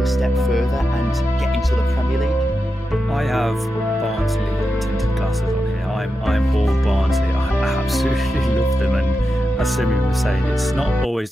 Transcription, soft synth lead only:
Already playing: B4
0.83 D5
1.26 E5
1.68 B4
2.10 C5
3.79 E5
4.21 D5
4.62 C5
4.96 C5
5.05 B4
5.47 A4
7.10 E5
7.52 D5
7.93 C5
8.36 C5
8.78 C5
9.19 B4
10.46 A4
10.88 B4

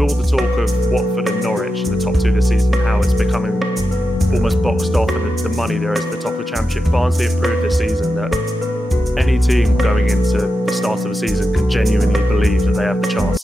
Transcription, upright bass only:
Already playing: B1
1.86 F#1
2.14 B1
3.77 F#1
4.21 F#1
4.51 E2
6.56 E1
6.86 E2
8.32 A2
8.91 E1
9.20 B1
11.27 F#1
11.56 B1
13.18 F#1

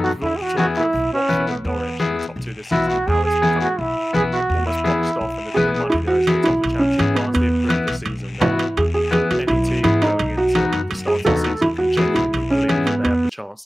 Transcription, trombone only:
0.04 F#4
0.22 E4
0.37 G#4
0.42 F#4
0.59 F#4
0.77 E4
1.13 C#4
1.49 B3
1.66 B3
2.71 E4
2.90 F#4
3.07 G#4
3.25 G#4
3.61 F#4
3.79 E4
4.15 G#4
4.33 F#4
4.67 E4

